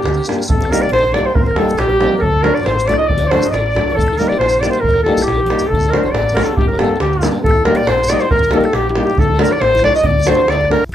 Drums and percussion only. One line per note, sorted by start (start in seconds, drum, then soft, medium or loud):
0.06 davul high medium
0.18 davul high soft
0.29 davul high medium
0.50 davul low medium
0.61 davul high soft
0.72 davul high medium
0.93 davul high medium
1.14 davul high medium
1.25 davul high soft
1.35 davul low medium
1.46 davul high soft
1.56 davul high medium
1.79 davul high medium
2.01 davul high medium
2.11 davul high soft
2.22 davul low medium
2.34 davul high soft
2.44 davul high medium
2.66 davul high medium
2.88 davul high medium
2.99 davul high soft
3.10 davul low medium
3.21 davul high soft
3.31 davul high medium
3.43 davul high soft
3.54 davul high medium
3.66 davul high soft
3.76 davul high medium
3.88 davul high soft
3.98 davul low medium
4.10 davul high soft
4.41 davul high medium
4.63 davul high medium
4.74 davul high soft
4.84 davul low medium
4.96 davul high soft
5.06 davul high medium
5.28 davul high medium
5.50 davul high medium
5.62 davul high soft
5.73 davul low medium
5.84 davul high soft
5.93 davul high medium
6.15 davul high medium
6.37 davul high medium
6.47 davul high soft
6.57 davul low medium
6.69 davul high soft
6.79 davul high medium
6.91 davul high soft
7.00 davul high medium
7.12 davul high soft
7.23 davul high medium
7.33 davul high soft
7.44 davul low medium
7.55 davul high soft
7.65 davul high medium
7.87 davul high medium
8.10 davul high medium
8.20 davul high soft
8.31 davul low medium
8.41 davul high soft
8.51 davul high medium
8.73 davul high medium
8.95 davul high medium
9.07 davul high soft
9.18 davul low medium
9.28 davul high soft
9.39 davul high medium
9.62 davul high medium
9.84 davul high medium
9.94 davul high soft
10.04 davul low medium
10.27 davul high medium
10.37 davul high soft
10.48 davul high medium
10.60 davul high soft
10.71 davul high medium
10.81 davul high soft